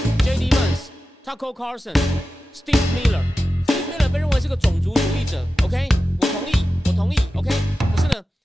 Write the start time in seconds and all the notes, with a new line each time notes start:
0.05 A1, closed hi-hat
0.20 D#1, kick, open hi-hat
0.36 E1, closed hi-hat
0.51 F1, kick, snare, crash
1.95 F1, kick, snare
2.73 F1, kick, snare, crash
3.05 F1, kick, closed hi-hat
3.37 F1, closed hi-hat
3.68 snare, closed hi-hat
4.00 F1, kick, closed hi-hat
4.32 E1, kick, closed hi-hat
4.64 F1, kick, closed hi-hat
4.95 G1, snare, closed hi-hat
5.27 E1, closed hi-hat
5.59 F1, kick, closed hi-hat
5.91 F1, kick, closed hi-hat
6.22 snare, closed hi-hat
6.54 F1, kick, closed hi-hat
6.85 F2, closed hi-hat
7.17 kick, closed hi-hat
7.34 F1
7.49 G1, snare
7.80 E1, mid tom
7.98 floor tom